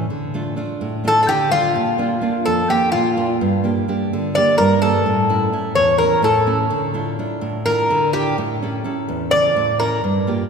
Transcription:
0.10 D3
0.34 A3 D4 F4
0.56 A3 D4 F4
0.81 A2
1.04 A3 D4 F4 A4
1.23 A4
1.28 D3 G4
1.51 A3 D4 F4
1.75 A#2
1.98 A#3 D4 F4
2.21 A#3 D4 F4
2.45 F2 A4
2.69 A#3 D4 F4 G4
2.92 A#2 F4
3.17 A#3 D4 F4
3.41 G2
3.64 A#3 D4 G4
3.88 A#3 D4 G4
4.13 D3
4.35 A#3 D4 G4 D5
4.58 G2 A#4
4.82 A#3 D4 G4 A4
5.06 A2
5.29 A3 C#4 E4
5.52 A3 C#4 E4
5.75 E2 C#5
5.98 A3 C#4 E4 A#4
6.23 A2 A4
6.47 A3 C#4 E4
6.70 D3
6.94 D4 E4 F4
7.19 D4 E4 F4
7.41 A2
7.65 D4 E4 F4 A#4
7.90 D3
8.13 D4 E4 F4 G4
8.38 A2
8.62 C#4 E4 A4
8.84 C#4 E4 A4
9.09 E2
9.31 C#3 E4 A4 D5
9.56 A2
9.80 C#4 E4 A4 A#4
10.04 G2
10.27 A#3 F4 G4

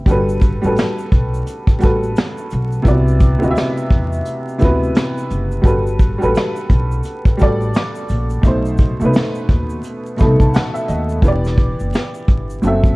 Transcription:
0.06 G1 G3 F#4 A4, kick, closed hi-hat, shaker
0.11 B4
0.29 shaker
0.41 kick, closed hi-hat, shaker
0.62 A1 G3 F#4 A4, shaker
0.67 B4
0.76 snare, closed hi-hat, shaker
0.99 shaker
1.12 B1, kick, closed hi-hat
1.34 shaker
1.47 closed hi-hat, shaker
1.67 kick, shaker
1.79 G3 F#4 A4, closed hi-hat, shaker
1.84 A1 B4, kick
2.03 shaker
2.16 snare, closed hi-hat, shaker
2.38 shaker
2.50 B1, closed hi-hat, shaker
2.72 shaker
2.82 C2 C3 B3 E4, kick, closed hi-hat
2.86 F#4 D5, shaker
3.08 shaker
3.20 kick, closed hi-hat, shaker
3.38 C3 B3 E4
3.42 D2 F#4 D#5, shaker
3.51 E5
3.55 snare, closed hi-hat, shaker
3.77 shaker
3.90 E2, kick, closed hi-hat
4.13 shaker
4.25 closed hi-hat, shaker
4.48 shaker
4.58 C3 B3 E4, closed hi-hat, shaker
4.62 D2 F#4 B4, kick
4.83 shaker
4.95 snare, closed hi-hat, shaker
5.18 shaker
5.30 F#1, closed hi-hat, shaker
5.52 shaker
5.62 G1 G3 F#4 A4, kick, closed hi-hat
5.66 B4, shaker
5.87 shaker
5.99 kick, closed hi-hat, shaker
6.18 G3 F#4 A4, shaker
6.23 A1 B4
6.35 snare, closed hi-hat, shaker
6.56 shaker
6.70 B1, kick, closed hi-hat
6.92 shaker
7.03 closed hi-hat, shaker
7.25 kick, shaker
7.37 G3 F#4 A4, closed hi-hat, shaker
7.42 A1 D5, kick
7.62 shaker
7.74 snare, closed hi-hat, shaker
7.95 shaker
8.09 A#1, closed hi-hat, shaker
8.30 shaker
8.41 B1 B2 A3 D#4, kick, closed hi-hat, shaker
8.47 C5
8.65 shaker
8.78 kick, closed hi-hat, shaker
9.00 C2 B2 A3 D#4, shaker
9.05 B4
9.14 snare, closed hi-hat, shaker
9.35 shaker
9.49 D#2, kick, closed hi-hat
9.70 shaker
9.83 closed hi-hat, shaker
10.06 shaker
10.17 B2 A3 D#4 B5, kick, closed hi-hat, shaker
10.21 C2 A4
10.40 A5, kick, shaker
10.54 F#5, snare, closed hi-hat, shaker
10.74 E5, shaker
10.88 D#2 D#5, closed hi-hat, shaker
11.09 shaker
11.22 E1 E3 B3, kick, closed hi-hat, shaker
11.26 G4 D5
11.44 snare, shaker
11.58 kick, closed hi-hat
11.79 F#1, shaker
11.92 snare, closed hi-hat, shaker
12.14 shaker
12.28 G1, kick, closed hi-hat
12.50 shaker
12.62 F#1 F#3 C4 A4, closed hi-hat, shaker
12.67 E5
12.84 kick, shaker

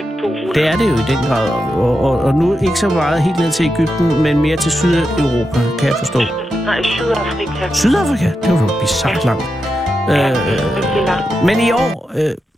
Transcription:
Already playing: D3 D4
0.00 A3 D4 F4
0.24 A2
0.48 A3 D4 F4
0.72 D2 D3 D4 F4
0.95 A3 D4 F4 A4
1.09 G4 A#4
1.21 A1 A3 F4 A4
1.34 E4 G4
1.44 A3 C4 D4 F4
1.69 C2 C3
1.94 G3 C4 E5
2.17 D2 G3
2.41 G3 C4 E4
2.65 E2 E3 B3 F4
2.90 G#3 B3 E4 F4 A4
3.01 G4 A#4
3.14 B1 B2
3.37 B3 E4 G#4 A4
3.62 A1 A3
3.87 E4 G4 A4 C#5
4.10 A1 E3 E4 A4
4.35 C#2 E4 A4 C#5
4.58 D2 D3 D4 G4
4.81 D4 F4 G4 A4 A#4
4.93 A4 C5
5.05 C2 A3 F4 A#4
5.18 F4 A4
5.30 D4 F4 A4
5.54 A#1 A#3 F4 A#4
5.78 F4 A#4 D5
5.91 C5 E5
6.02 G#1 F3 A#4 D5
6.16 A4 C5
6.26 F4 A#4 D5
6.50 A1 A3 C#4 E4
6.74 G4 A4 C#5
6.83 F4 A4
6.90 E4 G4
6.97 C#2 E3 F4 A4
7.15 D4 F4
7.22 G4 A4 C#5
7.31 C4 E4
7.46 D2 D3 A3 D4
7.55 A#3 D4
7.62 A#3 D4
7.70 A#3 D4 F4 A4
7.78 A#3 D4
7.87 A#3 D4
7.94 E2 A3 A#3 D4
8.03 A#3 D4
8.19 D4 F4 A4
8.41 A1 C#3 A3 E4
8.66 A3 E4 A4 C5 C#5
8.90 E2 E3 A#4
9.14 F3 E4 A4 C#5
9.38 C2 E3 C4 G4
9.62 C3 E4 G4 C5 E5
9.86 G2 C3 G3 F4
10.11 G4 C5 E5
10.34 G1 D3 G3 G4
10.58 A#3 G4 A#4 D5
10.82 G#1 D3 G3 C5
11.05 G3 G4 A#4 D5
11.29 A1 E3 A3 A4
11.53 D3 E4 F4 A4 C#5
11.77 E2 E3 G4

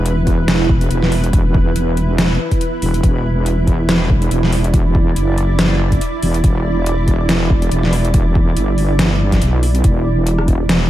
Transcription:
Already playing: E1 E4 B4
0.06 closed hi-hat
0.27 kick, closed hi-hat
0.48 snare, closed hi-hat
0.69 kick
0.81 closed hi-hat
0.91 E1, closed hi-hat
1.03 snare
1.12 open hi-hat
1.24 closed hi-hat
1.33 kick, closed hi-hat
1.54 kick
1.76 E1, closed hi-hat
1.97 closed hi-hat
2.18 snare, closed hi-hat
2.51 kick, closed hi-hat
2.61 closed hi-hat
2.82 E1, open hi-hat
2.94 closed hi-hat
3.03 E1 D5, kick, closed hi-hat
3.46 closed hi-hat
3.67 kick, closed hi-hat
3.89 snare, closed hi-hat
4.10 kick
4.22 closed hi-hat
4.31 E1, closed hi-hat
4.43 snare
4.53 open hi-hat
4.64 closed hi-hat
4.74 kick, closed hi-hat
4.95 kick
5.16 F#1, closed hi-hat
5.38 closed hi-hat
5.59 snare, closed hi-hat
5.92 kick, closed hi-hat
6.01 closed hi-hat
6.23 E1, open hi-hat
6.34 closed hi-hat
6.44 E1, kick, closed hi-hat
6.86 closed hi-hat
7.08 kick, closed hi-hat
7.29 snare, closed hi-hat
7.50 kick
7.62 closed hi-hat
7.71 E1, closed hi-hat
7.83 snare
7.93 open hi-hat
8.05 closed hi-hat
8.14 kick, closed hi-hat
8.35 kick
8.57 G1, closed hi-hat
8.78 open hi-hat
8.99 snare, closed hi-hat
9.32 kick, snare, closed hi-hat
9.42 B1, closed hi-hat
9.63 open hi-hat
9.75 closed hi-hat
9.84 E1 E4 B4, kick, closed hi-hat
10.27 closed hi-hat
10.38 cross-stick
10.48 kick, closed hi-hat
10.69 snare, closed hi-hat

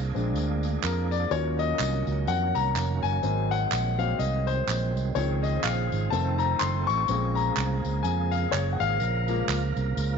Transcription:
Already playing: C2 F3 A#3 D4 G#4 A#4
0.14 A#1 G#3 C4 D4, tambourine
0.35 D2, tambourine
0.63 tambourine
0.83 F2 A#4, clap, tambourine
1.11 D5, tambourine
1.30 D#2 D#3 F#3 C#4 F4 C#5, tambourine
1.59 D#5, tambourine
1.79 C2, clap, tambourine
2.07 C#2, tambourine
2.27 F2 F#5, tambourine
2.55 C2 A#5, tambourine
2.75 F1, clap, tambourine
3.03 F#1 G#5, tambourine
3.22 G#1 F#3 G#3 A#3 C4, tambourine
3.51 F#5, tambourine
3.72 A#1, clap, tambourine
3.98 F#3 A#3 C4 F5, tambourine
4.19 C2 D#5, tambourine
4.47 C5, tambourine
4.68 A#1, clap, tambourine
4.96 C2, tambourine
5.15 C#2 C#3 D#3 F3 C4 G#4 C#5, tambourine
5.43 D#5, tambourine
5.63 A#1 F5, clap, tambourine
5.92 G#1, tambourine
6.10 F1 D#3 F3 A3 C4 D#4 A4 A5, tambourine
6.38 A#5, tambourine
6.59 F#1 C6, clap, tambourine
6.87 A1 C#6, tambourine
7.08 A#1 C#3 G#3 A#3 C4 G#4, tambourine
7.35 A#5, tambourine
7.57 C2, clap, tambourine
7.84 C#2, tambourine
8.03 F2 G#5, tambourine
8.31 F5, tambourine
8.52 F#1 C#5, clap, tambourine
8.73 F#5
8.80 G#1 F5, tambourine
9.00 A#1 A#4, tambourine
9.28 F3 G#3 A#3, tambourine
9.48 C#2, clap, tambourine
9.76 C2, tambourine
9.97 C#2, tambourine

